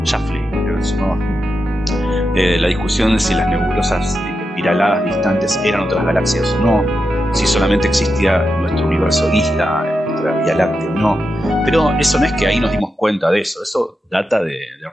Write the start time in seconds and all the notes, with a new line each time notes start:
Already playing: D#3 A#3 C#4 E4 A#4
0.08 A1 G4
0.30 E4
0.52 G#1 G#2 F#3 G#3 B3 D#4 G#4
0.77 B3
0.98 D#4
1.21 B3
1.43 D#4
1.66 B3
1.88 G#2 F#3 G#3 B3 D#4 G#4
1.92 B4
2.11 B3
2.34 D#4
2.56 B3
2.79 G1 D#4
3.01 B3
3.24 F#1 E3 F#3 A3 C#4 E4 F#4 G#4
3.29 F#5
3.48 E4
3.71 G#4
3.92 E4
4.15 G#4
4.39 E4
4.61 F#3 A3 C#4 E4
4.65 G#4 D#5
4.72 G#4
4.83 E4
5.07 G#1 G#4 C#5
5.28 E4
5.51 C2 G#4
5.57 D#5
5.74 E4
5.80 C#5
5.97 B1 B2 C#3 F#3 A3 C#4 E4 G#4
6.01 G#4 B4
6.20 E4
6.43 G#4
6.65 E4
6.88 A1 G#4
7.10 E4
7.33 B2 F#3 A3 C#4 E4 G4
7.44 G#4
7.56 E4
7.80 C#2 G#4
8.03 E4
8.25 E2 G#4 C#5
8.47 E4
8.67 D#3 G3 C#4 E4 E5
8.71 D#2 D#3 A#3 C#4 F#4 D#5
8.81 G4
8.94 E4
9.16 G4
9.39 E4
9.62 G4
9.84 E4
10.06 D#3 A#3 C#4 E4 E5
10.17 G4
10.29 E4
10.51 G4
10.55 E2
10.74 E4
10.96 A1 G4
11.20 E4
11.43 G#1 G#2 D#3 F#3 G#3 B3 D#4 F#4 G#4
11.48 F#5
11.65 B3
11.88 D#4
11.93 F#5
12.11 B3
12.34 F#1 D#4
12.38 D#5
12.57 B3